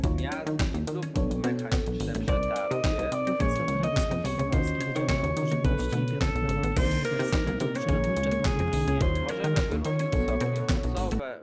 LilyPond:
<<
  \new Staff \with { instrumentName = "Alto saxophone" } { \time 4/4 \key ees \mixolydian \tempo 4 = 107 r1 | d''8. ees''8. d''8 des''8. ees''8. des''8 | c''8. des''16 des''4 b'4 a'4 | c''8 bes'4 bes'16 des''4~ des''16 aes'4 |
c''8 bes'4 des''2 r8 | }
  \new Staff \with { instrumentName = "FM electric piano" } { \time 4/4 \key ees \mixolydian <ges ees' f' des''>2 <b d' a' cis''>2 | <c' ees' bes' c''>2 <bes des' aes' des''>2 | <des' f' ges' ees''>2 <b d' a' cis''>2 | <bes d' ees' c''>2 <bes des' aes' des''>2 |
<ges ees' f' des''>2 <b d' a' cis''>2 | }
  \new Staff \with { instrumentName = "Clean electric guitar" } { \time 4/4 \key ees \mixolydian r8 des'16 ees'16 ees'16 r8 des'16 r8 c'16 r16 b16 r8 a16 | c'16 r8 ees'16 ees'16 r8 c'16 des'16 r8 bes16 r16 c'16 r16 des'16 | r8 des'16 c'16 bes16 r8 bes16 r8 a16 r16 c'16 r8 b16 | c'16 r8 ees'16 ees'16 r8 c'16 des'16 r8 bes16 r16 c'16 r16 des'16 |
r8 des'16 ees'16 ees'16 r8 des'16 r8 c'16 r16 b16 r8 a16 | }
  \new Staff \with { instrumentName = "Analog synth pad" } { \time 4/4 \key ees \mixolydian << { r1 | r1 | r1 | <ees d''>2 <aes des'>2 |
<ges f'>2 <a fis'>2 | } \\ { r1 | r1 | r1 | <bes, bes>1 |
ees2 <d b>2 | } >> }
  \new Staff \with { instrumentName = "Analog synth bass" } { \clef bass \time 4/4 \key ees \mixolydian ees,8 r16 ees16 r16 ees,16 ees8 b,,16 b,,16 b,8 r16 b,,16 aes,,16 a,,16 | c,8 r16 c16 r16 c,16 c8 bes,,8 des,8 r16 f,16 c,16 des,16 | ees,8 r16 ees16 r16 ees,16 ees8 b,,16 b,,16 b,8 r16 b,,16 aes,,16 a,,16 | c,8 r16 c16 r16 c,16 c8 bes,,8 des,8 r16 f,16 c,16 des,16 |
ees,8 r16 ees16 r16 ees,16 ees8 b,,16 b,,16 b,8 r16 b,,16 aes,,16 a,,16 | }
  \new DrumStaff \with { instrumentName = "Drums" } \drummode { \time 4/4 <hh bd>16 hh16 hh16 hh16 <hc hh bd sn>16 hh16 hh16 hh16 <hh bd>16 hh16 hh16 hh16 <hc hh bd sn>16 hh16 hho16 hh16 | <hh bd>16 hh16 hh16 hh16 <hc hh bd sn>16 hh16 hh16 hh16 <hh bd>16 hh16 hh16 hh16 <hc hh bd sn>16 hh16 hho16 hh16 | <hh bd>16 hh16 hh16 hh16 <hc hh bd sn>16 hh16 hh16 hh16 <hh bd>16 hh16 hh16 hh16 <hc hh bd sn>16 hh16 hh16 hh16 | <cymc hh bd>16 hh16 hh16 hh16 <hc hh bd sn>16 hh16 hh16 hh16 <hh bd>16 hh16 hh16 hh16 <hc hh bd sn>16 hh16 hho16 hh16 |
<hh bd>16 hh16 hh16 hh16 <hc hh bd sn>16 hh16 hh16 hh16 <hh bd>16 hh16 hh16 hh16 <hc hh bd sn>16 hh16 hho16 hh16 | }
>>